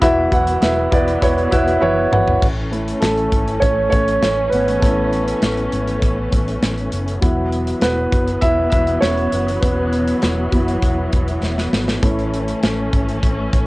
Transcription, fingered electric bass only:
0.02 0.27 E1 medium
0.32 0.57 E1 medium
0.62 0.87 E1 medium
0.93 1.17 E1 medium
1.22 1.47 E1 medium
1.52 1.77 E1 medium
1.82 2.07 F#1 medium
2.12 2.37 G#1 medium
2.43 2.92 A1 medium
3.02 3.27 A1 medium
3.33 3.57 G#1 medium
3.62 3.87 A1 medium
3.93 4.17 A1 medium
4.22 4.47 A1 medium
4.53 4.77 G#1 medium
4.83 5.32 A1 medium
5.42 5.67 A1 medium
5.73 5.97 G#1 medium
6.02 6.27 A1 medium
6.33 6.57 A1 medium
6.62 6.87 A1 medium
6.92 7.17 F#1 medium
7.23 7.72 E1 medium
7.82 8.07 E1 medium
8.12 8.37 F#1 medium
8.42 8.67 E1 medium
8.72 8.97 E1 medium
9.02 9.27 E1 medium
9.32 9.57 F#1 medium
9.63 10.12 E1 medium
10.23 10.47 E1 medium
10.53 10.77 F#1 medium
10.82 11.07 E1 medium
11.13 11.37 E1 medium
11.42 11.67 E1 medium
11.73 11.97 G#1 medium
12.03 12.52 A1 medium
12.63 12.87 A1 medium
12.93 13.17 G#1 medium
13.23 13.47 A1 medium
13.53 13.66 A1 medium

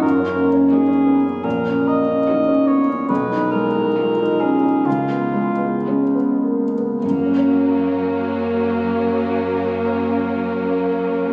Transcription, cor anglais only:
0.02 0.46 A#4 medium
0.72 1.45 G#4 medium
1.44 1.90 A#4 medium
1.88 2.68 D#5 medium
2.67 3.08 C#5 medium
3.09 3.53 B4 medium
3.52 4.41 A#4 medium
4.40 4.87 G#4 soft
4.86 5.86 F4 soft
7.02 11.33 A#4 soft

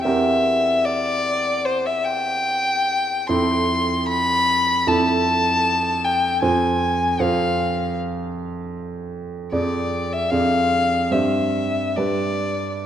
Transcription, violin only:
0.04 0.86 E5 medium
0.85 1.67 D5 loud
1.65 1.87 C5 medium
1.86 2.06 E5 medium
2.05 3.29 G5 medium
3.28 4.08 C6 medium
4.08 4.89 B5 loud
4.88 6.06 A5 loud
6.04 6.42 G5 medium
6.42 7.23 G#5 medium
7.21 7.97 F5 medium
9.52 10.14 D5 medium
10.12 10.32 E5 medium
10.31 11.13 F5 medium
11.12 11.99 E5 medium
11.97 12.85 D5 medium

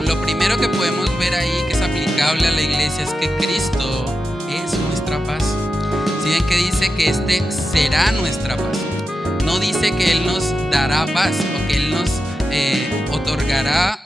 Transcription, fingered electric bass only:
0.07 0.32 G#1 loud
0.40 0.65 G#1 loud
1.07 1.32 A#1 medium
1.40 1.65 C2 loud
1.73 1.98 G#1 medium
2.40 3.04 F#1 medium
3.25 3.36 F#1 medium
3.58 3.70 F#1 loud
3.92 4.03 A#1 medium
4.07 4.32 G#1 loud
4.73 4.98 A#1 loud
5.07 5.32 A1 loud
5.40 5.65 G#1 loud
5.73 5.98 G#1 loud
6.40 6.65 G#1 medium
6.73 6.98 A#1 loud
7.07 7.32 C2 medium
7.74 7.99 A1 medium
8.07 8.32 G#1 loud
8.40 8.65 G#1 medium
8.92 9.03 G#2 medium
9.25 9.36 F#2 medium
9.40 9.65 G#2 loud
9.92 10.03 A#1 medium
10.07 10.32 A#1 medium
10.40 10.65 A1 medium
10.73 10.98 G#1 loud
11.25 11.36 G#2 medium
11.58 11.69 G#1 medium
11.73 11.98 G#2 loud
12.07 12.32 F#2 medium
12.91 13.03 G#2 medium
13.06 13.20 A#1 medium
13.25 13.36 A1 medium
13.40 13.65 G#1 loud
13.73 13.92 G#1 medium

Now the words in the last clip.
lo primero que podemos ver ahí que es aplicable a la iglesia es que Cristo es nuestra paz. Si ven que dice que este será nuestra paz. No dice que Él nos dará paz o que Él nos eh, otorgará